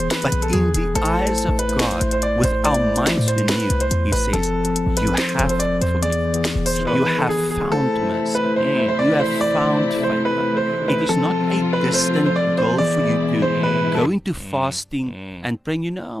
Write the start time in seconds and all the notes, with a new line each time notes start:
Already playing: E3 B3 G#4
0.00 closed hi-hat
0.11 B4, snare, closed hi-hat
0.22 closed hi-hat
0.32 B1, closed hi-hat
0.42 A4, closed hi-hat
0.53 E2 G#4, closed hi-hat
0.74 E1 G#4, closed hi-hat
0.94 A1 A3 E4 A4 C5, closed hi-hat
1.05 closed hi-hat
1.25 A3 E4 C5, closed hi-hat
1.38 closed hi-hat
1.48 A1
1.59 B4, closed hi-hat
1.68 A3 E4 C5, closed hi-hat
1.79 C5, snare, closed hi-hat
1.91 closed hi-hat
2.00 A1 A3 E4 C5, closed hi-hat
2.11 C5, closed hi-hat
2.22 D5, closed hi-hat
2.43 A1 C5, closed hi-hat
2.63 A3 E4 C5 D5, closed hi-hat
2.74 closed hi-hat
2.95 A3 E4 C5, closed hi-hat
3.07 snare, closed hi-hat
3.17 A2
3.28 C5, closed hi-hat
3.38 closed hi-hat
3.48 B4, snare, closed hi-hat
3.60 closed hi-hat
3.70 C2, closed hi-hat
3.80 C5, closed hi-hat
3.91 E2, closed hi-hat
4.12 A1 B4, closed hi-hat
4.33 F1 F3 C4 A4, closed hi-hat
4.43 closed hi-hat
4.64 F3 C4 A4, closed hi-hat
4.76 closed hi-hat
4.86 A1
4.97 B4, closed hi-hat
5.06 F3 C4 A4, closed hi-hat
5.17 C5, snare, closed hi-hat
5.29 closed hi-hat
5.38 F1 F3 C4 A4, closed hi-hat
5.49 C5, closed hi-hat
5.59 D5, closed hi-hat
5.81 E2 C5, closed hi-hat
6.02 E3 B3 G#4 D5, closed hi-hat
6.12 closed hi-hat
6.33 E3 B3 G#4, closed hi-hat
6.45 snare, closed hi-hat
6.55 E1
6.66 C5, open hi-hat
6.76 closed hi-hat
6.87 B4
7.18 A4
7.29 G#4
7.51 G#4
7.70 C3 E3 A3 E4 A4 C5
8.02 A3 E4 C5
8.35 B4
8.44 A3 E4 C5
8.56 C5
8.76 A3 E4 C5
8.88 C5
8.99 D5
9.20 C5
9.39 A3 E4 C5 D5
9.72 A3 E4 C5
10.03 C5
10.25 B4
10.57 C5
10.88 B4
11.09 F3 C4 F4 A4
11.40 F3 C4 A4
11.73 B4
11.83 F3 C4 A4
11.94 C5
12.14 F3 C4 A4
12.26 C5
12.36 D5
12.58 C5
12.78 B2 E3 G#3 B3 E4 G#4 D5
13.10 E3 B3 G#4
13.42 C5
13.63 B4
13.95 A4